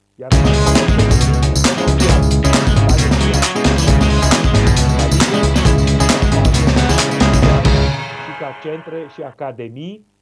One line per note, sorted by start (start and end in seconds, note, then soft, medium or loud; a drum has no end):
0.32 0.62 C#2 medium
0.32 0.43 C#3 medium
0.32 0.64 G#3 medium
0.32 0.64 C#4 medium
0.32 0.64 E4 medium
0.32 0.64 G#4 medium
0.32 kick loud
0.32 closed hi-hat medium
0.32 tambourine medium
0.44 0.75 G#3 loud
0.44 snare soft
0.44 tambourine soft
0.53 open hi-hat medium
0.66 0.74 C#2 medium
0.66 0.85 G#3 medium
0.66 0.85 C#4 medium
0.66 0.85 E4 medium
0.66 0.85 G#4 loud
0.66 closed hi-hat soft
0.66 tambourine medium
0.75 0.84 E3 medium
0.75 snare loud
0.75 clap loud
0.75 closed hi-hat medium
0.75 tambourine medium
0.88 0.95 G#3 medium
0.88 kick loud
0.88 tambourine soft
0.98 1.16 G#1 medium
0.98 1.42 B2 medium
0.98 1.12 G#3 medium
0.98 1.12 C#4 medium
0.98 1.12 E4 medium
0.98 1.12 G#4 medium
0.98 snare soft
0.98 closed hi-hat medium
1.11 kick medium
1.11 tambourine medium
1.20 1.50 C#2 medium
1.20 closed hi-hat medium
1.20 tambourine medium
1.33 tambourine soft
1.43 1.56 G#3 medium
1.43 1.56 C#4 medium
1.43 1.56 E4 medium
1.43 1.56 G#4 medium
1.43 closed hi-hat medium
1.55 1.63 C#2 medium
1.55 tambourine medium
1.65 snare loud
1.65 clap loud
1.65 closed hi-hat medium
1.65 tambourine medium
1.78 1.83 G#3 medium
1.78 1.96 G#3 medium
1.78 1.96 C#4 medium
1.78 1.96 E4 medium
1.78 1.96 G#4 medium
1.78 tambourine soft
1.87 2.05 C#2 medium
1.87 closed hi-hat medium
2.00 2.08 F#3 loud
2.00 snare medium
2.00 tambourine medium
2.09 2.39 C#2 loud
2.09 2.14 E3 medium
2.09 2.41 G#3 medium
2.09 2.41 C#4 medium
2.09 2.41 E4 medium
2.09 2.41 G#4 medium
2.09 kick loud
2.09 closed hi-hat medium
2.09 tambourine medium
2.22 tambourine soft
2.31 closed hi-hat medium
2.44 2.52 C#2 medium
2.44 2.65 C#3 loud
2.44 2.62 G#3 medium
2.44 2.62 C#4 medium
2.44 2.62 E4 medium
2.44 2.62 G#4 loud
2.44 tambourine medium
2.54 snare loud
2.54 clap loud
2.54 closed hi-hat medium
2.54 tambourine medium
2.67 2.72 G#3 medium
2.67 kick medium
2.67 tambourine soft
2.76 2.94 G#1 medium
2.76 2.84 C#3 medium
2.76 2.89 G#3 medium
2.76 2.89 C#4 medium
2.76 2.89 E4 medium
2.76 2.89 G#4 medium
2.76 closed hi-hat medium
2.89 kick loud
2.89 tambourine medium
2.98 3.28 C#2 medium
2.98 3.06 B2 loud
2.98 closed hi-hat medium
2.98 tambourine medium
3.11 snare medium
3.11 tambourine soft
3.21 3.32 F#3 medium
3.21 3.34 G#3 medium
3.21 3.34 C#4 medium
3.21 3.34 E4 medium
3.21 3.34 G#4 medium
3.21 closed hi-hat medium
3.33 3.41 C#2 medium
3.33 3.42 C#3 medium
3.33 tambourine medium
3.43 3.51 F#3 loud
3.43 clap loud
3.43 closed hi-hat medium
3.43 tambourine medium
3.55 3.64 B2 medium
3.55 3.73 G#3 medium
3.55 3.73 C#4 medium
3.55 3.74 E4 medium
3.55 3.74 G#4 loud
3.55 tambourine soft
3.64 3.83 C#2 medium
3.64 3.73 C#3 medium
3.64 snare loud
3.64 closed hi-hat medium
3.78 3.84 E3 loud
3.78 tambourine medium
3.87 4.18 C#2 loud
3.87 7.39 C#3 medium
3.87 3.99 C#3 medium
3.87 7.40 E3 medium
3.87 4.19 G#3 medium
3.87 7.40 G#3 medium
3.87 4.19 C#4 medium
3.87 4.19 E4 medium
3.87 7.39 E4 medium
3.87 4.19 G#4 medium
3.87 kick loud
3.87 closed hi-hat medium
3.87 tambourine medium
4.00 4.31 G#3 loud
4.00 snare soft
4.00 tambourine soft
4.10 open hi-hat medium
4.22 4.30 C#2 medium
4.22 4.40 G#3 loud
4.22 4.40 C#4 medium
4.22 4.40 E4 medium
4.22 4.40 G#4 loud
4.22 closed hi-hat soft
4.22 tambourine medium
4.32 4.40 E3 medium
4.32 snare loud
4.32 clap loud
4.32 closed hi-hat medium
4.32 tambourine medium
4.44 4.50 G#3 medium
4.44 kick medium
4.44 tambourine soft
4.53 4.72 G#1 medium
4.53 4.98 B2 medium
4.53 4.67 G#3 medium
4.53 4.67 C#4 medium
4.53 4.67 E4 medium
4.53 4.67 G#4 medium
4.53 snare soft
4.53 closed hi-hat medium
4.67 kick loud
4.67 tambourine medium
4.76 5.06 C#2 medium
4.76 closed hi-hat loud
4.76 tambourine medium
4.89 tambourine soft
4.99 5.12 G#3 medium
4.99 5.12 C#4 medium
4.99 5.12 E4 medium
4.99 5.12 G#4 medium
4.99 closed hi-hat medium
5.11 5.18 C#2 medium
5.11 tambourine medium
5.21 snare loud
5.21 clap loud
5.21 closed hi-hat medium
5.21 tambourine medium
5.33 5.51 G#3 medium
5.33 5.39 G#3 medium
5.33 5.51 C#4 medium
5.33 5.51 E4 medium
5.33 5.51 G#4 loud
5.33 tambourine soft
5.43 5.60 C#2 medium
5.43 closed hi-hat medium
5.56 5.64 F#3 loud
5.56 snare medium
5.56 tambourine medium
5.65 5.95 C#2 loud
5.65 5.70 E3 medium
5.65 5.97 G#3 medium
5.65 5.97 C#4 medium
5.65 5.97 E4 medium
5.65 5.97 G#4 medium
5.65 kick loud
5.65 closed hi-hat medium
5.65 tambourine medium
5.78 tambourine soft
5.87 closed hi-hat medium
6.00 6.07 C#2 loud
6.00 6.21 C#3 loud
6.00 6.18 G#3 medium
6.00 6.18 C#4 medium
6.00 6.18 E4 medium
6.00 6.18 G#4 loud
6.00 tambourine medium
6.09 snare loud
6.09 clap loud
6.09 closed hi-hat loud
6.09 tambourine medium
6.22 6.28 G#3 medium
6.22 kick loud
6.22 tambourine soft
6.32 6.49 G#1 medium
6.32 6.39 C#3 medium
6.32 6.45 G#3 medium
6.32 6.45 C#4 medium
6.32 6.45 E4 medium
6.32 6.45 G#4 medium
6.32 closed hi-hat medium
6.45 kick loud
6.45 tambourine medium
6.54 6.84 C#2 medium
6.54 6.62 B2 loud
6.54 closed hi-hat medium
6.54 tambourine medium
6.67 snare medium
6.67 tambourine soft
6.76 6.88 B3 medium
6.76 snare loud
6.76 closed hi-hat medium
6.89 6.96 C#2 medium
6.89 6.98 E3 medium
6.89 7.18 G#3 medium
6.89 7.18 C#4 medium
6.89 7.18 E4 medium
6.89 7.18 G#4 loud
6.89 snare soft
6.89 tambourine medium
6.98 7.10 C#3 medium
6.98 clap loud
6.98 closed hi-hat medium
6.98 tambourine medium
7.11 7.20 C#3 medium
7.11 tambourine soft
7.20 7.38 C#2 medium
7.20 7.25 G#3 medium
7.20 7.40 G#3 medium
7.20 7.40 C#4 medium
7.20 7.40 E4 medium
7.20 7.40 G#4 loud
7.20 snare loud
7.20 closed hi-hat medium
7.33 7.37 B2 medium
7.33 kick medium
7.33 tambourine medium
7.42 7.56 C#2 loud
7.42 7.57 C#3 medium
7.42 7.64 C#3 medium
7.42 7.64 E3 medium
7.42 7.56 G#3 medium
7.42 7.64 G#3 medium
7.42 7.56 C#4 medium
7.42 7.56 E4 medium
7.42 7.64 E4 medium
7.42 7.56 G#4 medium
7.42 kick loud
7.42 snare medium
7.65 7.86 C#2 loud
7.65 7.86 C#3 medium
7.65 7.82 G#3 medium
7.65 7.82 C#4 medium
7.65 7.82 E4 medium
7.65 7.82 G#4 loud
7.65 kick loud
7.65 crash medium